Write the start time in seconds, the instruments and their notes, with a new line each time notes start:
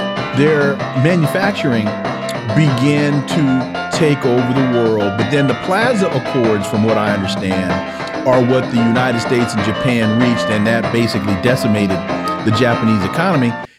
Already playing: nylon-string guitar B2, cavaquinho D5
0.00 nylon-string guitar G3 D4 F4, cavaquinho G4 B4
0.16 grand piano D2, nylon-string guitar B2, cavaquinho F4 G4 B4 D5, pandeiro
0.32 nylon-string guitar G3 D4 F4, cavaquinho G4 B4 D5, pandeiro
0.46 grand piano B1, cavaquinho F4 G4 B4 D5, pandeiro
0.61 nylon-string guitar G3 A#3 E4, pandeiro
0.79 grand piano C2, nylon-string guitar C3, cavaquinho E4 A#4 C5 E5, pandeiro
0.95 cavaquinho A#4 C5 E5, pandeiro
1.09 nylon-string guitar G3 A#3 E4, muted cavaquinho stroke, pandeiro
1.23 cavaquinho A#4 C5 E5, pandeiro
1.42 grand piano G2, nylon-string guitar G2, cavaquinho E4 A#4 C5 E5, pandeiro
1.58 cavaquinho A#4 C5 E5, pandeiro
1.72 nylon-string guitar G3 A#3 E4, pandeiro
1.86 grand piano G2, cavaquinho A#4 C5 E5, pandeiro
2.05 grand piano C2, nylon-string guitar C3 G3 A#3 E4, cavaquinho E4 A#4 C5 E5, pandeiro
2.21 cavaquinho A#4 C5 E5, pandeiro
2.34 grand piano A#2, muted cavaquinho stroke, pandeiro
2.49 nylon-string guitar G3 E4, cavaquinho A#4 C5 E5, pandeiro
2.67 nylon-string guitar G2, grand piano A2, cavaquinho E4 A#4 C5 E5, pandeiro
2.84 cavaquinho A#4 C5 E5, pandeiro
2.97 grand piano G2, cavaquinho E4 A#4 C5 E5, pandeiro
3.12 nylon-string guitar C4 E4 A4, pandeiro
3.30 grand piano F2, nylon-string guitar F3, cavaquinho E4 A4 C5 F5, pandeiro
3.47 cavaquinho A4 C5 F5, pandeiro
3.60 nylon-string guitar C4 E4 A4, muted cavaquinho stroke, pandeiro
3.74 cavaquinho A4 C5 F5, pandeiro
3.93 grand piano C2, nylon-string guitar C3 C4 E4 A4, cavaquinho E4 A4 C5 F5, pandeiro
4.09 cavaquinho A4 C5 F5, pandeiro
4.23 nylon-string guitar C4 E4 A4, pandeiro
4.37 grand piano F2, cavaquinho A4 C5 F5, pandeiro
4.56 grand piano A#1, nylon-string guitar A#2 F3 A#3 D4, cavaquinho D4 A#4 D5 F5, pandeiro
4.72 cavaquinho A#4 D5 F5, pandeiro
4.86 muted cavaquinho stroke, pandeiro
5.00 nylon-string guitar F3 A#3 D4, cavaquinho A#4 D5 F5, pandeiro
5.18 grand piano F2, nylon-string guitar F3, cavaquinho D4 A#4 D5 F5, pandeiro
5.35 cavaquinho A#4 D5 F5, pandeiro
5.48 grand piano A1, cavaquinho D4 A#4 D5 F5, pandeiro
5.63 nylon-string guitar E3 B3 D4, pandeiro
5.81 grand piano G#1, nylon-string guitar G#2, cavaquinho D4 G#4 B4 E5, pandeiro
5.98 cavaquinho G#4 B4 E5, pandeiro
6.11 nylon-string guitar E3 B3 D4, muted cavaquinho stroke, pandeiro
6.25 cavaquinho G#4 B4 E5, pandeiro
6.44 grand piano B1, nylon-string guitar G#2, cavaquinho D4 G#4 B4 E5, pandeiro
6.60 cavaquinho G#4 B4 E5, pandeiro
6.74 nylon-string guitar E3 B3 D4, pandeiro
6.88 grand piano G#1, cavaquinho G#4 B4 E5, pandeiro
7.06 grand piano A1, nylon-string guitar A2 G3 C4 E4, cavaquinho A4 C5 E5 G5, pandeiro
7.23 nylon-string guitar G3 C4 E4, cavaquinho C5 E5 G5, pandeiro
7.36 muted cavaquinho stroke, pandeiro
7.51 nylon-string guitar G3 C4 E4, cavaquinho C5 E5 G5, pandeiro
7.69 grand piano E2, nylon-string guitar E3, cavaquinho A4 C5 E5 G5, pandeiro
7.86 cavaquinho C5 E5 G5, pandeiro
7.99 grand piano G1, cavaquinho A4 C5 E5 G5, pandeiro
8.14 nylon-string guitar C4 D#4 A4, pandeiro
8.32 grand piano F1, nylon-string guitar F3, cavaquinho D#4 A4 C5 F5, pandeiro
8.49 cavaquinho A4 C5 F5, pandeiro
8.62 nylon-string guitar C4 D#4 A4, muted cavaquinho stroke, pandeiro
8.77 cavaquinho A4 C5 F5, pandeiro
8.95 grand piano C2, nylon-string guitar C3, cavaquinho D#4 A4 C5 F5, pandeiro
9.11 nylon-string guitar C4 D#4 A4, cavaquinho A4 C5 F5, pandeiro
9.25 nylon-string guitar C4 D#4 A4, pandeiro
9.39 grand piano A1, cavaquinho A4 C5 F5, pandeiro
9.57 grand piano A#1, nylon-string guitar A#2 F3 C4 D4, cavaquinho D4 A#4 C5 D5, pandeiro
9.74 cavaquinho A#4 C5 D5, pandeiro
9.87 muted cavaquinho stroke, pandeiro
10.01 nylon-string guitar F3 C4 D4, cavaquinho A#4 C5 D5, pandeiro
10.20 grand piano F2, nylon-string guitar F3, cavaquinho D4 A#4 C5 D5, pandeiro
10.36 cavaquinho A#4 C5 D5, pandeiro
10.49 grand piano A#1, cavaquinho D4 A#4 C5 D5, pandeiro
10.65 nylon-string guitar G3 C4 E4, pandeiro
10.83 grand piano C2, nylon-string guitar C3, cavaquinho E4 G4 C5 E5, pandeiro
10.99 cavaquinho G4 C5 E5, pandeiro
11.13 nylon-string guitar G3 C4 E4, muted cavaquinho stroke, pandeiro
11.27 cavaquinho G4 C5 E5, pandeiro
11.45 grand piano G2, nylon-string guitar G2, cavaquinho E4 G4 C5 E5, pandeiro
11.61 cavaquinho G4 C5 E5, pandeiro
11.75 nylon-string guitar G3 C4 E4, pandeiro
11.88 grand piano E2, cavaquinho G4 C5 E5, pandeiro
12.07 grand piano F2, nylon-string guitar F3 C4 D#4 A4, cavaquinho F4 A4 C5 D#5, pandeiro
12.24 nylon-string guitar C4 D#4 A4, cavaquinho A4 C5 D#5, pandeiro
12.37 grand piano D#2, muted cavaquinho stroke, pandeiro
12.51 nylon-string guitar C4 D#4 A4, cavaquinho A4 C5 D#5, pandeiro
12.69 grand piano D2, nylon-string guitar C3, cavaquinho F4 A4 C5 D#5, pandeiro
12.86 cavaquinho A4 C5 D#5, pandeiro
12.99 grand piano C2, cavaquinho F4 A4 C5 D#5, pandeiro
13.14 nylon-string guitar F3 A3 D4, pandeiro
13.32 grand piano A#1, nylon-string guitar A#2, cavaquinho A#4 D5 F5 A5, pandeiro
13.48 cavaquinho D5 F5 A5, pandeiro
13.62 muted cavaquinho stroke